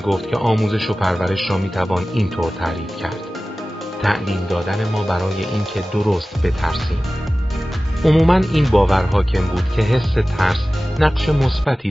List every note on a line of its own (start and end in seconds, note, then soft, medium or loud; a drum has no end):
0.00 0.79 D#2 medium
0.00 0.79 D#3 medium
0.00 0.34 G3 loud
0.00 0.35 A#3 medium
0.00 0.79 A#3 medium
0.00 0.35 D#4 medium
0.00 0.79 G4 medium
0.00 0.82 A#4 loud
0.00 closed hi-hat soft
0.00 riser medium
0.12 0.44 G3 medium
0.12 0.44 A#3 medium
0.12 0.44 D#4 medium
0.12 0.21 F4 medium
0.12 0.44 A#4 medium
0.12 0.44 D#5 medium
0.12 0.44 D#6 medium
0.12 open hi-hat loud
0.23 0.39 A#4 medium
0.23 closed hi-hat soft
0.34 0.78 G3 medium
0.34 0.78 A#3 medium
0.34 0.78 D#4 medium
0.34 0.79 D#5 medium
0.34 closed hi-hat medium
0.47 0.78 G3 medium
0.47 0.78 A#3 medium
0.47 0.78 D#4 medium
0.47 0.78 A#4 medium
0.47 0.78 D#5 loud
0.47 0.78 D#6 loud
0.47 closed hi-hat soft
0.58 snare medium
0.58 open hi-hat medium
0.70 closed hi-hat soft
0.80 1.47 A#2 loud
0.80 2.64 A#2 medium
0.80 1.47 F3 medium
0.80 1.13 F3 medium
0.80 4.47 F3 medium
0.80 1.48 A#3 medium
0.80 1.13 A#3 medium
0.80 1.13 D#4 medium
0.80 5.85 D#4 medium
0.80 1.48 D#4 medium
0.80 1.13 A#4 medium
0.80 2.64 A#4 medium
0.80 1.48 A#4 loud
0.80 1.13 D#5 medium
0.80 1.13 D#6 medium
0.80 snare medium
0.80 closed hi-hat medium
0.93 closed hi-hat soft
1.04 1.19 D#5 medium
1.04 open hi-hat loud
1.16 1.48 F3 medium
1.16 1.48 A#3 medium
1.16 1.48 D#4 medium
1.16 1.48 A#4 medium
1.16 1.48 D#5 loud
1.16 1.48 D#6 loud
1.16 closed hi-hat soft
1.27 1.42 C5 medium
1.27 closed hi-hat loud
1.39 closed hi-hat soft
1.49 2.62 A#2 medium
1.49 2.63 F3 medium
1.49 1.94 F3 medium
1.49 1.94 A#3 medium
1.49 2.63 A#3 medium
1.49 1.94 D#4 medium
1.49 2.63 D#4 medium
1.49 1.94 A#4 medium
1.49 2.64 A#4 medium
1.49 1.94 F5 loud
1.49 1.94 F6 loud
1.49 snare medium
1.49 open hi-hat medium
1.62 closed hi-hat soft
1.73 snare medium
1.73 closed hi-hat medium
1.85 closed hi-hat soft
1.96 2.28 F3 medium
1.96 2.28 A#3 medium
1.96 2.28 D#4 medium
1.96 2.43 A#4 medium
1.96 2.28 A#4 medium
1.96 2.28 D#5 medium
1.96 2.28 D#6 medium
1.96 open hi-hat loud
2.08 snare medium
2.08 closed hi-hat soft
2.20 closed hi-hat medium
2.31 2.63 F3 loud
2.31 2.63 A#3 medium
2.31 2.63 D#4 medium
2.31 2.63 A#4 medium
2.31 2.63 D#5 loud
2.31 2.63 D#6 loud
2.31 closed hi-hat soft
2.43 snare medium
2.43 open hi-hat medium
2.54 closed hi-hat soft
2.64 3.32 G#2 medium
2.64 5.86 G#2 medium
2.64 3.32 F3 medium
2.64 2.98 F3 medium
2.64 3.32 C4 medium
2.64 2.98 C4 medium
2.64 2.98 D#4 medium
2.64 3.32 D#4 medium
2.64 2.98 G#4 medium
2.64 3.33 G#4 medium
2.64 2.98 D#5 medium
2.64 4.48 G5 medium
2.64 2.98 D#6 medium
2.64 snare medium
2.64 closed hi-hat medium
2.77 closed hi-hat soft
2.89 3.04 C5 medium
2.89 snare medium
2.89 open hi-hat loud
3.00 3.32 F3 medium
3.00 3.32 C4 medium
3.00 3.32 D#4 medium
3.00 3.32 G#4 medium
3.00 3.32 D#5 loud
3.00 3.32 D#6 medium
3.00 closed hi-hat soft
3.12 3.46 A#4 medium
3.12 snare medium
3.12 closed hi-hat medium
3.23 closed hi-hat soft
3.34 3.55 G#2 medium
3.34 3.56 F3 medium
3.34 3.56 C4 medium
3.34 3.56 D#4 medium
3.34 3.56 G#4 medium
3.34 3.57 G#4 loud
3.34 3.56 F5 loud
3.34 3.56 F6 loud
3.34 snare medium
3.34 open hi-hat medium
3.46 closed hi-hat soft
3.57 4.24 G#2 medium
3.57 4.24 F3 medium
3.57 3.90 F3 medium
3.57 4.24 C4 medium
3.57 3.90 C4 medium
3.57 3.90 D#4 medium
3.57 4.25 D#4 medium
3.57 3.90 G#4 medium
3.57 4.25 G#4 medium
3.57 3.90 D#5 medium
3.57 3.90 D#6 medium
3.57 snare medium
3.57 closed hi-hat medium
3.70 closed hi-hat soft
3.81 3.96 C5 medium
3.81 snare medium
3.81 open hi-hat loud
3.93 4.25 F3 medium
3.93 4.25 C4 medium
3.93 4.25 D#4 medium
3.93 4.25 G#4 medium
3.93 4.25 D#5 loud
3.93 4.25 D#6 loud
3.93 closed hi-hat soft
4.04 4.39 A#4 medium
4.04 snare medium
4.04 closed hi-hat medium
4.16 closed hi-hat soft
4.26 4.47 G#2 medium
4.26 4.48 F3 medium
4.26 4.49 F3 medium
4.26 4.48 C4 medium
4.26 4.49 C4 medium
4.26 4.49 D#4 medium
4.26 4.49 G#4 medium
4.26 4.49 G#4 loud
4.26 4.49 F5 loud
4.26 4.48 F6 loud
4.26 snare medium
4.26 open hi-hat loud
4.39 closed hi-hat soft
4.49 4.94 G#2 medium
4.49 4.94 F3 medium
4.49 4.82 F3 medium
4.49 5.87 G#3 medium
4.49 4.95 C4 medium
4.49 5.87 C4 medium
4.49 4.82 C4 medium
4.49 4.82 D#4 medium
4.49 4.95 D#4 medium
4.49 4.82 G#4 medium
4.49 4.95 G#4 medium
4.49 4.82 D#5 medium
4.49 4.82 D#6 medium
4.49 snare medium
4.49 closed hi-hat medium
4.62 snare medium
4.62 closed hi-hat soft
4.73 4.89 C5 medium
4.73 snare loud
4.73 open hi-hat loud
4.85 4.95 F3 medium
4.85 4.95 C4 medium
4.85 4.95 D#4 medium
4.85 4.95 G#4 medium
4.85 4.95 D#5 loud
4.85 4.95 D#6 loud
4.85 snare medium
4.85 closed hi-hat soft
4.95 5.40 G#2 medium
4.95 5.41 F3 medium
4.95 5.28 F3 medium
4.95 5.28 C4 medium
4.95 5.41 C4 medium
4.95 5.28 D#4 medium
4.95 5.41 D#4 medium
4.95 5.28 G#4 medium
4.95 5.41 G#4 medium
4.95 5.28 D#5 medium
4.95 5.28 D#6 medium
4.95 snare loud
4.95 closed hi-hat medium
5.08 snare medium
5.08 closed hi-hat soft
5.19 5.35 C5 medium
5.19 snare medium
5.19 open hi-hat loud
5.31 5.41 F3 loud
5.31 5.41 C4 medium
5.31 5.41 D#4 medium
5.31 5.41 G#4 medium
5.31 5.41 D#5 loud
5.31 5.41 D#6 loud
5.31 snare medium
5.42 5.63 G#2 medium
5.42 5.64 F3 medium
5.42 5.64 C4 medium
5.42 5.64 D#4 medium
5.42 5.64 G#4 medium
5.42 5.58 C5 loud
5.42 5.64 D#5 medium
5.42 5.64 D#6 medium
5.42 snare loud
5.42 closed hi-hat medium
5.48 snare medium
5.54 snare medium
5.54 closed hi-hat soft
5.60 snare medium
5.65 5.86 G#2 medium
5.65 5.87 F3 medium
5.65 5.87 C4 medium
5.65 5.87 D#4 medium
5.65 5.87 G#4 medium
5.65 5.88 G#4 medium
5.65 5.81 C5 loud
5.65 5.87 D#5 loud
5.65 5.87 D#6 medium
5.65 snare loud
5.65 open hi-hat loud
5.71 snare medium
5.77 snare medium
5.77 closed hi-hat soft
5.83 snare loud
5.89 6.04 C5 medium
6.00 snare medium
6.12 6.27 C5 loud
6.12 snare medium
6.23 snare medium
6.35 6.67 D#1 loud
6.35 8.18 D#3 medium
6.35 6.67 G3 medium
6.35 6.67 A#3 medium
6.35 11.65 D#4 medium
6.35 6.67 D#4 medium
6.35 8.18 G4 medium
6.35 8.18 A#4 loud
6.35 6.67 A#4 medium
6.35 6.67 D#5 medium
6.35 6.67 D#6 loud
6.35 kick loud
6.35 closed hi-hat medium
6.35 crash loud
6.35 impact medium
6.47 closed hi-hat soft
6.58 open hi-hat loud
6.69 7.02 D#1 loud
6.69 7.01 G3 medium
6.69 7.01 A#3 medium
6.69 7.01 D#4 medium
6.69 7.01 A#4 medium
6.69 7.01 D#5 loud
6.69 7.01 D#6 loud
6.69 closed hi-hat medium
6.81 kick loud
6.81 clap loud
6.81 closed hi-hat medium
6.93 closed hi-hat soft
7.04 7.48 D#1 loud
7.04 7.48 G3 medium
7.04 7.48 A#3 medium
7.04 7.48 D#4 medium
7.04 7.48 A#4 medium
7.04 7.48 F5 loud
7.04 7.48 F6 loud
7.04 open hi-hat loud
7.16 closed hi-hat medium
7.27 kick loud
7.27 closed hi-hat medium
7.39 closed hi-hat soft
7.50 7.83 D#1 loud
7.50 7.82 G3 medium
7.50 7.82 A#3 medium
7.50 7.82 D#4 medium
7.50 7.82 A#4 medium
7.50 7.82 D#5 medium
7.50 7.82 D#6 medium
7.50 open hi-hat loud
7.62 closed hi-hat medium
7.73 kick loud
7.73 clap loud
7.73 closed hi-hat medium
7.85 8.17 D#1 loud
7.85 8.17 G3 loud
7.85 8.17 A#3 medium
7.85 8.17 D#4 medium
7.85 8.17 A#4 medium
7.85 8.17 D#5 loud
7.85 8.17 D#6 loud
7.85 closed hi-hat soft
7.97 open hi-hat loud
8.08 closed hi-hat medium
8.20 8.52 A#1 loud
8.20 10.02 F3 medium
8.20 8.51 F3 medium
8.20 10.02 A#3 medium
8.20 8.51 D#4 medium
8.20 8.51 A#4 medium
8.20 8.51 D#5 medium
8.20 8.51 D#6 medium
8.20 kick loud
8.20 closed hi-hat medium
8.31 closed hi-hat soft
8.43 open hi-hat loud
8.54 8.86 A#1 loud
8.54 8.86 F3 medium
8.54 8.86 A#3 medium
8.54 8.86 D#4 medium
8.54 8.86 A#4 medium
8.54 8.86 D#5 loud
8.54 8.86 D#6 loud
8.54 closed hi-hat medium
8.66 kick loud
8.66 clap loud
8.66 closed hi-hat medium
8.77 closed hi-hat soft
8.89 9.33 A#1 medium
8.89 9.32 F3 medium
8.89 9.32 A#3 medium
8.89 9.32 D#4 medium
8.89 9.32 A#4 medium
8.89 9.32 F5 loud
8.89 9.32 F6 loud
8.89 open hi-hat loud
9.00 closed hi-hat medium
9.12 kick loud
9.12 closed hi-hat medium
9.23 closed hi-hat soft
9.35 9.67 A#1 loud
9.35 9.67 F3 medium
9.35 9.67 A#3 medium
9.35 9.67 D#4 medium
9.35 9.67 A#4 medium
9.35 9.67 D#5 medium
9.35 9.67 D#6 medium
9.35 open hi-hat loud
9.46 closed hi-hat medium
9.58 kick loud
9.58 clap loud
9.58 closed hi-hat medium
9.69 10.02 A#1 medium
9.69 10.01 F3 loud
9.69 10.01 A#3 medium
9.69 10.01 D#4 medium
9.69 10.01 A#4 medium
9.69 10.01 D#5 loud
9.69 10.01 D#6 loud
9.69 closed hi-hat soft
9.81 open hi-hat loud
9.93 closed hi-hat medium
10.04 10.36 G#1 loud
10.04 10.36 F3 medium
10.04 11.65 F3 medium
10.04 11.65 G#3 medium
10.04 10.36 C4 medium
10.04 10.36 D#4 medium
10.04 10.36 G#4 medium
10.04 10.36 D#5 medium
10.04 10.36 D#6 medium
10.04 kick loud
10.04 closed hi-hat medium
10.16 closed hi-hat soft
10.27 open hi-hat loud
10.39 10.71 G#1 loud
10.39 10.71 F3 medium
10.39 10.71 C4 medium
10.39 10.71 D#4 medium
10.39 10.71 G#4 medium
10.39 10.71 D#5 loud
10.39 10.71 D#6 loud
10.39 closed hi-hat medium
10.50 kick loud
10.50 clap loud
10.50 closed hi-hat medium
10.62 closed hi-hat soft
10.73 11.17 G#1 loud
10.73 11.17 F3 loud
10.73 11.17 C4 medium
10.73 11.17 D#4 medium
10.73 11.17 G#4 medium
10.73 11.17 F5 loud
10.73 11.17 F6 loud
10.73 open hi-hat loud
10.85 closed hi-hat medium
10.96 kick loud
10.96 closed hi-hat medium
11.08 closed hi-hat soft
11.20 11.52 G#1 medium
11.20 11.51 F3 medium
11.20 11.51 C4 medium
11.20 11.51 D#4 medium
11.20 11.51 G#4 medium
11.20 11.51 D#5 medium
11.20 11.51 D#6 medium
11.20 open hi-hat loud
11.31 closed hi-hat medium
11.42 kick loud
11.42 clap loud
11.42 closed hi-hat medium
11.54 11.65 G#1 loud
11.54 11.65 F3 medium
11.54 11.65 C4 medium
11.54 11.65 D#4 medium
11.54 11.65 G#4 medium
11.54 11.65 D#5 loud
11.54 11.65 D#6 loud
11.54 closed hi-hat soft